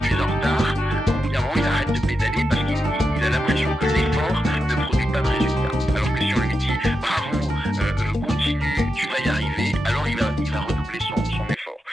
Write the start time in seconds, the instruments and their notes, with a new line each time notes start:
Already playing: steel-string acoustic guitar A#3, clean electric guitar A#4
0.03 low conga, shekere
0.10 fingered electric bass G1, horn section D4 F#4, trumpet D4, kick, closed hi-hat, muted conga
0.21 low conga
0.27 horn section D#4 G4, trumpet D#4, clean electric guitar A4, closed hi-hat, high conga, low agogo
0.36 low conga
0.43 fingered electric bass D2, steel-string acoustic guitar A#3, trumpet D4, horn section D#4 G4, closed hi-hat, low conga
0.53 low conga
0.59 fingered electric bass G1, clean electric guitar G4, snare, closed hi-hat, muted conga, high conga, low conga, low agogo, shekere
0.75 steel-string acoustic guitar D4, trumpet D4, horn section D4 F#4, closed hi-hat, low conga
0.90 trumpet D4, horn section D#4 G4, clean electric guitar A4, closed hi-hat, high conga, low conga, low agogo
1.06 fingered electric bass G1, steel-string acoustic guitar A#3, clean electric guitar C5, kick, closed hi-hat, muted conga, low conga, low agogo, shekere
1.16 low conga
1.23 closed hi-hat, high conga
1.38 clean electric guitar A#4, closed hi-hat, low agogo, shekere
1.55 fingered electric bass G1, horn section A#3 D4, trumpet A#3, steel-string acoustic guitar D4, snare, closed hi-hat, muted conga, high conga
1.62 low conga, shekere
1.71 clean electric guitar D5, closed hi-hat, low conga, low agogo
1.86 fingered electric bass G1, steel-string acoustic guitar A#3, clean electric guitar A#4, closed hi-hat, high conga, low agogo
1.95 low conga, shekere
2.03 fingered electric bass G1, kick, closed hi-hat, muted conga
2.13 low conga
2.19 clean electric guitar A4, closed hi-hat, low agogo, shekere
2.29 low conga
2.36 fingered electric bass D2, steel-string acoustic guitar A#3, closed hi-hat, low conga
2.45 low conga
2.51 fingered electric bass G1, trumpet A#3, horn section A#3 D4, clean electric guitar G4, snare, closed hi-hat, muted conga, high conga, low conga, low agogo, shekere
2.68 horn section C4 D#4, trumpet C4, steel-string acoustic guitar D4, closed hi-hat
2.76 shekere
2.84 horn section A3 D4, trumpet A3, clean electric guitar A4, closed hi-hat, high conga, low conga, low agogo
3.00 fingered electric bass D2, steel-string acoustic guitar A3, clean electric guitar D5, kick, closed hi-hat, muted conga, low conga, low agogo, shekere
3.09 low conga
3.16 horn section D4 F#4, trumpet D4, closed hi-hat, high conga
3.32 trumpet D4, horn section D#4, clean electric guitar C5, snare, closed hi-hat, low agogo, shekere
3.36 horn section G4
3.40 low conga
3.48 fingered electric bass D2, steel-string acoustic guitar D4, snare, closed hi-hat, muted conga, high conga
3.57 low conga, shekere
3.64 trumpet D#4, horn section D#4 G4, clean electric guitar D5, closed hi-hat, low conga, low agogo
3.73 low conga
3.81 fingered electric bass D2, steel-string acoustic guitar A3, clean electric guitar A#3, horn section F#4 A4, trumpet F#4, closed hi-hat, high conga, low agogo
3.88 low conga, shekere
3.96 fingered electric bass D2, kick, closed hi-hat, muted conga
4.06 low conga
4.12 clean electric guitar A4, closed hi-hat, high conga, low agogo, shekere
4.21 low conga
4.28 fingered electric bass A1, steel-string acoustic guitar A3, horn section A#3 D4, trumpet A#3, closed hi-hat, low conga
4.45 fingered electric bass D2, horn section A3 D4, trumpet A3, clean electric guitar F#4, snare, closed hi-hat, muted conga, high conga, low conga, low agogo, shekere
4.61 horn section D4 F#4, trumpet D4, closed hi-hat, low conga
4.69 shekere
4.76 horn section A#3 D4, trumpet A#3, muted clean electric guitar stroke, closed hi-hat, high conga, low conga, low agogo
4.93 fingered electric bass C2, steel-string acoustic guitar C4, horn section D#4 G4, trumpet D#4, clean electric guitar C5, kick, closed hi-hat, muted conga, low agogo, shekere
5.01 low conga
5.08 closed hi-hat, high conga
5.17 low conga
5.24 clean electric guitar A#4, kick, closed hi-hat, low conga, low agogo, shekere
5.33 low conga
5.40 fingered electric bass C2, steel-string acoustic guitar D#4, snare, closed hi-hat, muted conga, high conga, low conga
5.48 low conga, shekere
5.56 clean electric guitar C5, closed hi-hat, low conga, low agogo
5.72 fingered electric bass C2, steel-string acoustic guitar C4, closed hi-hat, high conga, low agogo
5.80 low conga, shekere
5.88 fingered electric bass C2, kick, closed hi-hat, muted conga, low conga
5.96 shekere
6.03 clean electric guitar A4, closed hi-hat, high conga, low agogo, shekere
6.14 low conga
6.20 fingered electric bass G2, steel-string acoustic guitar D#4, closed hi-hat
6.35 fingered electric bass C2, clean electric guitar G4, snare, closed hi-hat, muted conga, high conga, low conga, low agogo, shekere
6.44 shekere
6.53 steel-string acoustic guitar D#4, closed hi-hat, low conga
6.60 shekere
6.68 clean electric guitar A4, closed hi-hat, high conga, low conga, low agogo
6.77 low conga
6.84 fingered electric bass G1, steel-string acoustic guitar A#3, clean electric guitar G4, kick, crash, muted conga, low agogo, shekere
6.93 low conga
7.01 closed hi-hat, shekere
7.10 high conga, low conga
7.17 clean electric guitar C5, closed hi-hat, low agogo, shekere
7.25 low conga
7.32 fingered electric bass D2, steel-string acoustic guitar D4, snare, closed hi-hat, muted conga, high conga, low conga
7.42 shekere
7.48 clean electric guitar A#4, closed hi-hat, low conga, low agogo
7.64 fingered electric bass G2, steel-string acoustic guitar A#3, closed hi-hat, high conga, low conga, low agogo
7.74 low conga, shekere
7.81 fingered electric bass G1, clean electric guitar D5, kick, closed hi-hat, muted conga, low conga
7.90 high conga
7.97 closed hi-hat, low conga, low agogo, shekere
8.06 low conga, shekere
8.13 steel-string acoustic guitar A#3, closed hi-hat
8.22 high conga
8.28 fingered electric bass D2, clean electric guitar D5, snare, closed hi-hat, muted conga, low conga, low agogo, shekere
8.45 steel-string acoustic guitar D4, closed hi-hat
8.61 clean electric guitar A#4, closed hi-hat, low conga, low agogo
8.71 high conga, low conga
8.76 fingered electric bass G1, steel-string acoustic guitar A#3, clean electric guitar G4, kick, closed hi-hat, muted conga, low agogo, shekere
8.87 low conga
8.93 closed hi-hat, shekere
9.03 high conga, low conga
9.10 clean electric guitar C5, snare, closed hi-hat, low agogo
9.19 low conga
9.25 fingered electric bass D2, steel-string acoustic guitar D4, snare, closed hi-hat, muted conga, high conga, low conga
9.34 shekere
9.41 clean electric guitar A#4, closed hi-hat, low conga, low agogo
9.57 fingered electric bass G2, steel-string acoustic guitar A#3, closed hi-hat, high conga, low conga, low agogo
9.65 low conga, shekere
9.73 fingered electric bass G1, clean electric guitar D5, kick, closed hi-hat, muted conga, low conga
9.82 high conga
9.89 clean electric guitar A#4, closed hi-hat, low conga, low agogo, shekere
9.97 low conga, shekere
10.05 steel-string acoustic guitar A#3, closed hi-hat
10.14 high conga
10.20 fingered electric bass D2, clean electric guitar D5, snare, closed hi-hat, muted conga, low conga, low agogo, shekere
10.37 steel-string acoustic guitar D4, closed hi-hat, high conga
10.45 low conga, shekere
10.52 clean electric guitar A#4, closed hi-hat, low conga, low agogo
10.61 high conga, low conga
10.68 fingered electric bass D2, clean electric guitar F#4, muted steel-string acoustic guitar stroke, kick, closed hi-hat, muted conga, low agogo, shekere
10.77 low conga
10.84 closed hi-hat, shekere
10.94 high conga, low conga
11.00 clean electric guitar A4, closed hi-hat, low agogo, shekere
11.10 low conga
11.16 fingered electric bass A1, muted steel-string acoustic guitar stroke, snare, closed hi-hat, muted conga, high conga, low conga
11.25 shekere
11.33 clean electric guitar F#4, closed hi-hat, low conga, low agogo
11.49 fingered electric bass D3, steel-string acoustic guitar A3, closed hi-hat, high conga, low conga, low agogo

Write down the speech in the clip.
tu es en retard, au bout d'un moment, il arrête de pédaler parce qu'il il a l'impression que l'effort ne produit pas de résultat. Alors que si on lui dit bravo, euh, continue, tu vas y arriver, alors il va, il va redoubler son, son effort.